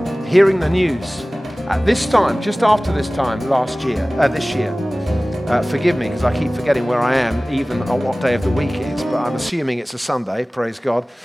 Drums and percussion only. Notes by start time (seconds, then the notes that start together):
0.06 pandeiro, tamborim, maracas, surdo
0.21 pandeiro, maracas
0.33 pandeiro, maracas
0.46 pandeiro, maracas, surdo
0.62 pandeiro, tamborim, maracas, surdo
0.77 pandeiro, maracas
0.89 pandeiro, tamborim, maracas
1.02 pandeiro, tamborim, maracas, surdo
1.18 pandeiro, maracas, surdo
1.32 pandeiro, tamborim, maracas
1.45 pandeiro, tamborim, surdo
1.57 pandeiro, maracas, surdo
1.72 pandeiro, maracas, surdo
1.88 pandeiro, tamborim, maracas
2.00 pandeiro, maracas
2.13 pandeiro, maracas, surdo
2.29 pandeiro, tamborim, maracas, surdo
2.44 pandeiro, maracas
2.56 pandeiro, maracas
2.69 pandeiro, maracas, surdo
2.85 pandeiro, tamborim, maracas, surdo
2.99 pandeiro, maracas
3.11 pandeiro, tamborim, maracas
3.24 pandeiro, tamborim, maracas, surdo
3.40 pandeiro, maracas, surdo
3.55 pandeiro, tamborim, maracas
3.68 pandeiro, tamborim, surdo
3.80 pandeiro, maracas, surdo
3.96 pandeiro, maracas, surdo
4.10 pandeiro, tamborim, maracas
4.23 pandeiro, maracas
4.36 pandeiro, maracas, surdo
4.51 pandeiro, tamborim, maracas, surdo
4.66 pandeiro, maracas
4.78 pandeiro
4.91 pandeiro, maracas, surdo
5.06 pandeiro, tamborim, maracas, surdo
5.22 pandeiro, maracas
5.34 pandeiro, tamborim, maracas
5.47 pandeiro, tamborim, maracas, surdo
5.63 pandeiro, maracas, surdo
5.78 pandeiro, tamborim, maracas
5.91 pandeiro, tamborim, surdo
6.04 pandeiro, maracas, surdo
6.19 pandeiro, maracas, surdo
6.34 pandeiro, tamborim, maracas
6.46 pandeiro
6.59 pandeiro, maracas, surdo
6.74 pandeiro, tamborim, maracas, surdo
6.89 pandeiro, maracas
7.01 pandeiro, maracas
7.14 pandeiro, maracas, surdo
7.31 pandeiro, tamborim, maracas, surdo
7.45 pandeiro, maracas
7.57 pandeiro, tamborim, maracas
7.70 pandeiro, tamborim, maracas, surdo
7.86 pandeiro, maracas, surdo
8.01 pandeiro, tamborim, maracas
8.13 pandeiro, tamborim, maracas
8.26 pandeiro, maracas, surdo
8.42 pandeiro, maracas, surdo
8.57 pandeiro, tamborim, maracas
8.69 pandeiro
8.82 pandeiro, maracas, surdo
8.98 pandeiro, tamborim, maracas, surdo
9.13 pandeiro, maracas
9.25 pandeiro, maracas
9.38 pandeiro, maracas, surdo